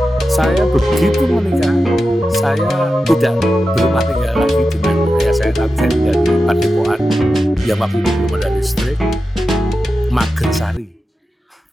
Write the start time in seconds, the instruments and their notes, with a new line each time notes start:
Already playing: tonewheel organ B1 B4 D#5
0.18 tonewheel organ C#2 A#4 C#5, hi-hat pedal, ride
0.42 hollow-body jazz guitar A#3 D#4 F#4, ride
0.54 tonewheel organ C2 F#4, ride
0.58 tonewheel organ C5
0.79 tonewheel organ G#4 C5, kick, crash
0.90 tonewheel organ D#2, hollow-body jazz guitar A#3 D#4 F#4, hi-hat pedal
1.14 ride
1.26 tonewheel organ F2 F4 G#4
1.52 tonewheel organ C#4 F4
1.62 tonewheel organ F#2, hi-hat pedal, ride
1.85 hollow-body jazz guitar A#3 C#4 G#4 C5, tonewheel organ F4 A#4
1.98 tonewheel organ A#2, ride
2.10 tonewheel organ G#2
2.21 tonewheel organ F2 A#4 C#5
2.33 tonewheel organ G#2, hi-hat pedal, ride
2.57 tonewheel organ C5 D#5, ride
2.69 tonewheel organ C#3 C5 D#5, ride
3.05 tonewheel organ A#2 A#4 C#5, hi-hat pedal, ride
3.41 tonewheel organ F#2 A4 C#5, hollow-body jazz guitar F#3 E4 A4 B4, ride
3.67 tonewheel organ C#5 E5
3.77 tonewheel organ E2, hollow-body jazz guitar F#3 E4 A4 B4, hi-hat pedal, ride
4.00 ride
4.14 tonewheel organ B1 B4 D#5
4.35 tonewheel organ B1 A4 C#5, hollow-body jazz guitar A3 C#4 D#4
4.49 tonewheel organ D#2, hi-hat pedal, ride
4.71 ride
4.83 tonewheel organ E2 G#4 C#5, hollow-body jazz guitar E3 G#3 D#4 F#4, ride
5.06 tonewheel organ G#4 B4
5.20 tonewheel organ B1, hi-hat pedal, ride
5.43 tonewheel organ E4 A4, ride
5.55 tonewheel organ C#2 E4 G#4, ride
5.78 hollow-body jazz guitar E3 G#3 D#4 F#4, tonewheel organ B3 D#4
5.90 tonewheel organ D#2 D#4 F#4, hi-hat pedal, ride
6.13 tonewheel organ F4 G#4, ride
6.25 tonewheel organ F2, hollow-body jazz guitar F3 B3 D#4 G#4, ride
6.50 tonewheel organ F4 G#4
6.62 tonewheel organ G#2, hi-hat pedal, ride
6.85 tonewheel organ G#2, ride
6.99 tonewheel organ A2 D4 F#4
7.10 snare
7.19 hollow-body jazz guitar D3 A#3 C4 F#4, floor tom
7.34 tonewheel organ F#2, snare, hi-hat pedal
7.57 tonewheel organ F#2, kick, crash
7.69 tonewheel organ G2
7.94 tonewheel organ F4
8.04 tonewheel organ D2, hollow-body jazz guitar G3 A#3 F4 A4, snare, hi-hat pedal, ride
8.28 tonewheel organ A4, ride
8.40 tonewheel organ A#1, ride
8.45 tonewheel organ G4
8.77 tonewheel organ A1, snare, hi-hat pedal, ride
9.00 hollow-body jazz guitar F#3 A3 E4 G#4
9.12 tonewheel organ F#1, ride
9.36 tonewheel organ F#4, snare
9.48 tonewheel organ G#1, hollow-body jazz guitar F#3 A3 E4 G#4, snare, hi-hat pedal, ride
9.71 tonewheel organ A4, ride
9.84 tonewheel organ B1 G#4, ride
10.20 tonewheel organ D#2, snare, hi-hat pedal, ride
10.43 hollow-body jazz guitar E3 G#3 D#4 F#4, ride
10.55 tonewheel organ E2, ride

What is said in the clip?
Saya begitu menikah, saya tidak berumah tinggal lagi dengan ayah saya, tapi saya tinggal di Padepokan yang waktu itu belum ada listrik, Magersari.